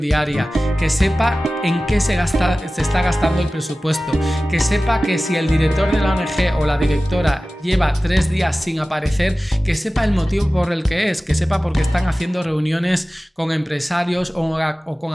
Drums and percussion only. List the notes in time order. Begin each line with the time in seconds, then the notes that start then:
0.11 kick, closed hi-hat, cabasa
0.33 closed hi-hat
0.55 closed hi-hat
0.79 closed hi-hat
1.00 kick, cross-stick, closed hi-hat
1.24 closed hi-hat
1.46 closed hi-hat
1.68 closed hi-hat
1.89 kick, closed hi-hat
2.13 closed hi-hat
2.35 closed hi-hat
2.58 closed hi-hat
2.80 kick, cross-stick, closed hi-hat
3.03 closed hi-hat
3.24 open hi-hat
3.48 closed hi-hat
3.69 closed hi-hat
3.91 closed hi-hat
4.13 closed hi-hat
4.37 closed hi-hat
4.59 cross-stick, closed hi-hat
4.82 closed hi-hat
5.04 closed hi-hat
5.26 closed hi-hat
5.49 closed hi-hat
5.71 closed hi-hat
5.93 closed hi-hat
6.17 closed hi-hat
6.38 cross-stick, closed hi-hat
6.61 closed hi-hat
6.82 open hi-hat
7.06 closed hi-hat
7.27 kick, closed hi-hat, cabasa
7.49 closed hi-hat
7.71 closed hi-hat, cabasa
7.95 closed hi-hat, cabasa
8.17 kick, cross-stick, closed hi-hat
8.39 closed hi-hat, cabasa
8.61 closed hi-hat, cabasa
8.84 closed hi-hat
9.06 kick, closed hi-hat, cabasa
9.29 closed hi-hat
9.51 closed hi-hat, cabasa
9.74 closed hi-hat, cabasa
9.96 kick, cross-stick, closed hi-hat
10.19 closed hi-hat, cabasa
10.40 closed hi-hat, cabasa
10.63 closed hi-hat
10.85 kick, closed hi-hat, cabasa
11.08 closed hi-hat
11.29 closed hi-hat, cabasa
11.53 closed hi-hat, cabasa
11.75 kick, cross-stick, closed hi-hat
11.98 closed hi-hat, cabasa
12.19 closed hi-hat, cabasa
12.42 closed hi-hat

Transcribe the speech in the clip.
diaria, que sepa en qué se, está gastando el presupuesto, que sepa que si el director de la ONG o la directora lleva tres días sin aparecer, que sepa el motivo por el que es, que sepa porque están haciendo reuniones con empresarios o, con